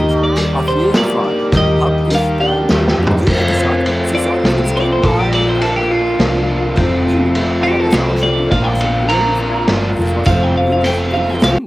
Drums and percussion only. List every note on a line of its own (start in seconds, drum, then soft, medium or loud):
0.36 closed hi-hat medium
0.36 tambourine loud
0.94 snare medium
0.94 closed hi-hat medium
0.94 tambourine loud
1.09 tambourine soft
1.24 tambourine soft
1.39 tambourine soft
1.52 kick loud
1.52 closed hi-hat medium
1.52 tambourine loud
1.68 tambourine soft
1.98 tambourine soft
2.10 closed hi-hat medium
2.10 tambourine loud
2.41 tambourine soft
2.69 snare medium
2.69 tambourine medium
2.88 snare medium
3.07 floor tom loud
3.27 kick loud
3.27 crash loud
3.86 ride medium
4.45 snare medium
4.45 ride medium
5.03 kick loud
5.03 ride medium
5.32 ride medium
5.61 ride medium
6.20 snare medium
6.20 ride medium
6.77 kick loud
6.77 ride medium
7.35 ride medium
7.92 snare medium
7.92 ride medium
8.52 kick loud
8.52 ride medium
8.81 ride medium
9.09 ride medium
9.67 snare medium
9.67 ride medium
10.25 kick loud
10.25 ride medium
10.25 tambourine loud
10.84 ride medium
10.84 tambourine loud
11.00 tambourine soft
11.42 snare medium
11.42 ride medium
11.42 tambourine loud